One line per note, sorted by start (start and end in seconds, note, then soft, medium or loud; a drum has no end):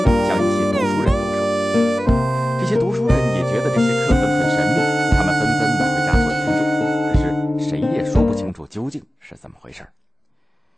0.05 1.05 G2 medium
0.05 2.04 G3 medium
0.05 1.73 A#3 medium
0.05 0.39 F4 medium
0.05 0.41 A#4 medium
0.05 kick medium
0.39 2.05 F4 medium
0.39 0.72 D5 medium
0.72 1.04 A#4 medium
1.06 2.08 G2 medium
1.06 2.00 D5 loud
1.06 kick medium
1.74 2.06 A#3 medium
1.99 2.08 B4 medium
2.07 3.08 C3 medium
2.07 3.75 A#3 medium
2.07 2.75 C5 medium
2.07 kick medium
2.75 4.07 A#4 medium
3.08 4.09 C3 medium
3.08 3.44 D#5 medium
3.08 kick medium
3.43 3.80 D5 medium
3.76 4.10 A#3 medium
3.76 4.13 F5 medium
4.09 5.10 D3 medium
4.09 5.78 C4 medium
4.09 7.49 F#5 loud
4.09 kick medium
4.43 6.46 D#4 medium
4.77 6.80 A4 medium
5.11 6.12 D3 medium
5.11 kick medium
5.80 6.13 C4 medium
6.13 7.13 D3 medium
6.13 6.30 A#3 medium
6.13 kick medium
6.30 7.81 C4 medium
6.47 8.12 D#4 medium
6.81 8.12 A4 medium
7.14 8.11 D3 medium
7.14 kick medium
7.82 8.12 C4 medium
8.15 8.51 G2 medium
8.15 8.51 A#3 medium
8.15 kick medium